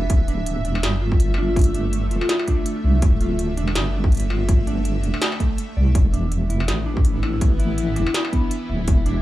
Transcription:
0.00 5.91 E5 medium
0.10 0.66 D1 loud
0.10 5.91 D3 medium
0.10 5.91 A3 medium
0.10 kick loud
0.10 closed hi-hat medium
0.28 0.63 D4 loud
0.28 closed hi-hat soft
0.46 closed hi-hat medium
0.65 0.84 E1 loud
0.65 0.82 D4 medium
0.65 closed hi-hat soft
0.75 struck metal medium
0.83 2.13 G1 medium
0.83 snare loud
0.83 closed hi-hat medium
1.02 1.36 F4 medium
1.12 kick loud
1.20 closed hi-hat medium
1.34 1.73 D4 loud
1.34 1.44 F4 medium
1.34 struck metal medium
1.48 1.53 F4 medium
1.56 kick loud
1.56 closed hi-hat soft
1.59 closed hi-hat soft
1.61 closed hi-hat medium
1.64 closed hi-hat medium
1.74 1.92 D4 medium
1.74 closed hi-hat soft
1.93 closed hi-hat medium
2.11 2.21 E1 loud
2.11 2.46 F4 medium
2.11 closed hi-hat soft
2.21 2.58 F4 loud
2.21 struck metal medium
2.29 snare loud
2.29 closed hi-hat medium
2.39 struck metal medium
2.47 2.82 D4 loud
2.47 kick medium
2.47 closed hi-hat soft
2.66 closed hi-hat medium
2.84 3.01 C2 medium
2.84 3.02 D4 medium
3.02 3.59 D1 loud
3.02 kick loud
3.02 closed hi-hat medium
3.21 3.56 F4 medium
3.21 closed hi-hat soft
3.39 closed hi-hat medium
3.57 3.77 E1 loud
3.57 3.92 D4 medium
3.57 closed hi-hat soft
3.68 struck metal medium
3.75 5.05 G1 medium
3.75 snare loud
3.75 closed hi-hat medium
3.94 4.11 D4 medium
4.04 kick loud
4.12 closed hi-hat soft
4.15 closed hi-hat soft
4.17 closed hi-hat soft
4.20 closed hi-hat medium
4.30 4.65 F4 medium
4.30 struck metal soft
4.49 kick loud
4.49 closed hi-hat medium
4.67 5.02 D4 loud
4.67 closed hi-hat soft
4.85 closed hi-hat medium
5.03 5.13 E1 medium
5.03 5.21 D4 medium
5.03 closed hi-hat soft
5.14 struck metal medium
5.22 snare loud
5.22 closed hi-hat medium
5.32 struck metal medium
5.40 5.57 A3 medium
5.40 kick medium
5.40 closed hi-hat soft
5.58 closed hi-hat medium
5.77 5.94 C2 medium
5.77 5.93 D5 medium
5.95 6.51 E1 loud
5.95 9.21 E3 medium
5.95 8.85 B3 medium
5.95 9.21 E4 medium
5.95 kick loud
5.95 closed hi-hat medium
6.13 6.31 D4 medium
6.13 closed hi-hat soft
6.32 closed hi-hat medium
6.50 6.70 F1 medium
6.50 6.85 E4 medium
6.50 closed hi-hat soft
6.60 struck metal medium
6.68 7.98 A1 medium
6.68 snare loud
6.68 closed hi-hat medium
6.86 7.21 D4 loud
6.97 kick loud
7.05 closed hi-hat medium
7.23 7.40 D4 medium
7.23 7.30 E4 medium
7.23 struck metal soft
7.33 7.38 E4 medium
7.41 kick loud
7.41 closed hi-hat medium
7.59 7.94 E4 medium
7.59 closed hi-hat soft
7.78 closed hi-hat medium
7.96 8.06 F1 loud
7.96 8.31 D4 medium
7.96 8.03 D4 medium
7.96 closed hi-hat soft
8.06 8.12 D4 medium
8.06 struck metal medium
8.14 snare loud
8.14 closed hi-hat medium
8.25 struck metal medium
8.32 8.84 B3 medium
8.32 8.50 D4 medium
8.32 kick medium
8.32 closed hi-hat soft
8.51 closed hi-hat medium
8.69 8.86 D1 medium
8.69 9.04 E4 medium
8.88 9.21 E1 loud
8.88 9.21 A3 medium
8.88 kick loud
8.88 closed hi-hat medium
9.06 9.21 D4 loud
9.06 closed hi-hat soft

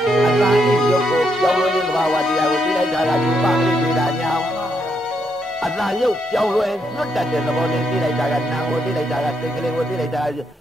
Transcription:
0.04 0.84 B2 soft
0.04 1.02 G#4 medium
0.04 0.30 D#5 soft
0.04 6.53 F#5 soft
0.29 0.55 F#5 soft
0.53 0.79 B5 soft
0.78 1.02 D#6 soft
1.01 2.02 F#4 medium
1.01 1.25 B5 soft
1.23 1.50 F#5 soft
1.49 1.75 D#5 soft
1.73 2.02 F#5 soft
2.00 3.07 D#4 medium
2.00 2.28 B5 soft
2.26 2.55 D#6 soft
2.54 2.82 B5 soft
2.80 3.05 F#5 soft
3.04 3.97 B2 soft
3.04 4.17 E4 medium
3.04 3.35 A#4 soft
3.34 3.63 C#5 soft
3.62 3.92 E5 soft
3.91 4.21 F#5 soft
4.19 4.52 E5 soft
4.50 4.82 C#5 soft
4.80 5.13 A#4 soft
5.11 5.43 C#5 soft
5.42 5.79 E5 soft
5.78 6.15 F#5 soft
6.14 6.51 E5 soft
6.50 6.82 C#5 soft
6.83 9.97 B2 soft
6.83 9.96 D#4 soft
6.83 9.97 B4 soft
6.83 9.97 F#5 soft

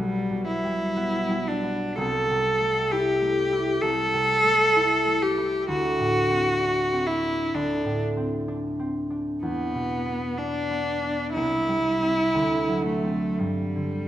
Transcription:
0.00 2.02 B1 soft
0.00 0.30 B2 soft
0.00 0.47 G3 medium
0.00 0.63 G3 soft
0.00 0.95 B3 soft
0.31 2.02 B2 soft
0.48 1.49 E4 medium
0.64 1.27 G3 soft
0.96 1.62 B3 soft
1.28 2.01 G3 soft
1.48 1.98 D4 medium
1.63 2.01 B3 soft
1.97 3.82 C2 soft
1.97 2.93 A4 medium
2.30 4.12 C3 soft
2.61 3.20 A3 soft
2.91 3.51 E4 soft
2.91 3.83 G4 medium
3.22 4.43 A3 soft
3.53 4.75 E4 soft
3.82 5.74 C2 soft
3.82 5.24 A4 medium
4.13 5.73 C3 soft
4.44 5.06 A3 soft
4.76 5.36 E4 soft
5.07 8.97 A3 soft
5.23 5.69 G4 medium
5.38 5.73 E4 soft
5.68 7.53 D2 soft
5.68 7.09 F#4 medium
5.99 7.83 A2 soft
6.30 6.91 C4 soft
6.60 7.22 D4 soft
6.92 8.16 C4 soft
7.07 7.56 E4 medium
7.23 8.47 D4 soft
7.54 9.48 D2 soft
7.54 8.02 D4 medium
7.85 9.47 A2 soft
8.17 8.78 C4 soft
8.48 9.09 D4 soft
8.79 9.48 C4 soft
9.10 10.36 D4 soft
9.43 11.38 E2 soft
9.43 10.40 B3 medium
9.75 11.38 B2 soft
10.06 10.69 B3 soft
10.38 11.01 D4 soft
10.38 11.33 D4 medium
10.71 11.39 B3 soft
11.03 11.39 D4 soft
11.33 12.39 C2 soft
11.33 12.82 E4 medium
11.68 12.39 G3 soft
12.02 13.03 C4 soft
12.34 13.44 D2 soft
12.69 13.44 F#3 soft
12.86 13.40 A3 medium
13.04 13.44 A3 soft
13.04 13.44 C4 soft
13.39 14.08 G2 soft
13.39 14.08 G3 medium
13.76 14.08 D3 soft

